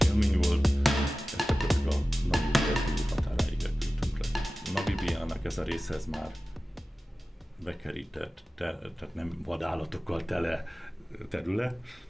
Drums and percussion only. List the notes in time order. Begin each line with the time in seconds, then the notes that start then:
0.01 kick, closed hi-hat
0.22 closed hi-hat
0.43 closed hi-hat
0.65 kick, closed hi-hat
0.86 snare, closed hi-hat
0.97 cross-stick
1.07 closed hi-hat
1.18 closed hi-hat
1.28 closed hi-hat
1.40 cross-stick, closed hi-hat
1.49 kick
1.61 cross-stick
1.70 kick, closed hi-hat
1.91 closed hi-hat
2.13 closed hi-hat
2.34 kick, cross-stick, closed hi-hat
2.55 snare, closed hi-hat
2.76 cross-stick, closed hi-hat
2.88 closed hi-hat
2.97 closed hi-hat
3.09 closed hi-hat
3.18 kick
3.39 kick, closed hi-hat
3.60 closed hi-hat
3.82 closed hi-hat
4.03 kick, closed hi-hat
4.24 closed hi-hat
4.35 cross-stick
4.45 closed hi-hat
4.56 closed hi-hat
4.66 closed hi-hat
4.77 cross-stick, closed hi-hat
4.87 kick
4.98 cross-stick
5.08 kick, closed hi-hat
5.29 closed hi-hat
5.50 closed hi-hat
5.72 kick, cross-stick, closed hi-hat
5.93 closed hi-hat
6.14 cross-stick, closed hi-hat
6.25 closed hi-hat
6.35 closed hi-hat
6.46 closed hi-hat
6.56 kick
6.77 kick, closed hi-hat
6.98 closed hi-hat
7.20 closed hi-hat
7.41 kick, closed hi-hat
7.62 closed hi-hat
7.73 cross-stick
7.83 closed hi-hat
7.94 closed hi-hat
8.04 closed hi-hat
8.16 cross-stick, closed hi-hat
8.25 kick
8.37 cross-stick
8.46 kick, closed hi-hat
8.68 closed hi-hat
8.89 closed hi-hat
9.10 kick, cross-stick, closed hi-hat
9.31 closed hi-hat
9.52 cross-stick, closed hi-hat
9.64 closed hi-hat
9.73 closed hi-hat
9.85 closed hi-hat
9.94 kick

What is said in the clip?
élmény volt, ezt gyakorlatilag a Namíbia déli határáig repültünk le. A Namíbiának ez a része ez már bekerített, te, tehát nem vadállatokkal tele terület,